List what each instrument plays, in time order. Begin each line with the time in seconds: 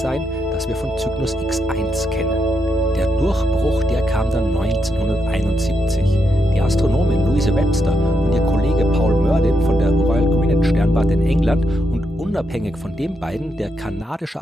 Already playing: synth drone A1 E2, kettle gongs C#3, ambient pad E4 A4 C#5 E5
4.02 ambient pad E3
5.00 ambient pad G4
5.26 ambient pad B4
5.63 ambient pad D4
6.01 kettle gongs G2
10.01 kettle gongs E3
12.01 synth drone A1 E2, ambient pad E4 E5
13.66 ambient pad A4